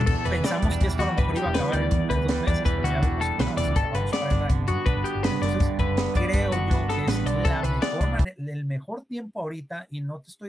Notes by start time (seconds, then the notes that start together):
Already playing: D3
0.01 floor tom
0.06 E1 E2 A4, kick, crash
0.25 E1 E3 B4, closed hi-hat
0.44 G3 D5, snare, closed hi-hat
0.62 E1 B3, kick, closed hi-hat
0.72 D4
0.81 E1 E3, kick, closed hi-hat
0.99 E2 G3 F#4, snare, closed hi-hat
1.18 G1 D4 B4, kick, closed hi-hat
1.27 E1
1.36 G3 G4, closed hi-hat
1.46 E1
1.54 E2 B4, snare, closed hi-hat
1.72 D2 E3 D5, closed hi-hat
1.91 E2, kick, closed hi-hat
2.10 D2 E3 B4, kick, closed hi-hat
2.28 G3, snare, closed hi-hat
2.47 E2 D4 D5, kick, closed hi-hat
2.65 E1 E3 B4, kick, closed hi-hat
2.83 D2 G3 F#4, closed hi-hat
3.02 E1 D4, kick, closed hi-hat
3.20 G3 A4, closed hi-hat
3.38 B1 E2 B4, snare, closed hi-hat
3.57 E1 E3 D5, snare, closed hi-hat
3.65 D2
3.75 G1 G2 A4, kick, closed hi-hat
3.94 G1 D3 B4, closed hi-hat
4.13 B3 D5, snare, closed hi-hat
4.30 G1 D4, kick, snare, closed hi-hat
4.49 G1 D3, kick, closed hi-hat
4.68 G2 B3 F#4, closed hi-hat
4.86 B1 D4 B4, kick, closed hi-hat
4.96 G1
5.04 B3 G4, closed hi-hat
5.15 G1
5.23 G2 B4, snare, closed hi-hat
5.42 F#1 D3 D5, snare, closed hi-hat
5.60 G2, kick, closed hi-hat
5.79 F#1 D3 B4, kick, closed hi-hat
5.97 B3, snare, closed hi-hat
6.15 G2 D4 D5, kick, closed hi-hat
6.33 G1 D3 B4, kick, closed hi-hat
6.52 F#1 B3 F#4, closed hi-hat
6.70 G1 D4, kick, snare, closed hi-hat
6.89 B3 A4, snare, closed hi-hat
7.07 A1 G2 B4, snare, closed hi-hat
7.25 B1 D3 D5, closed hi-hat
7.45 C2 C3 A4, kick, closed hi-hat
7.63 C2 E3 B4, closed hi-hat
7.82 B3 D5, snare, closed hi-hat
8.01 C2 D4, kick, closed hi-hat
8.19 C2 E3, kick, closed hi-hat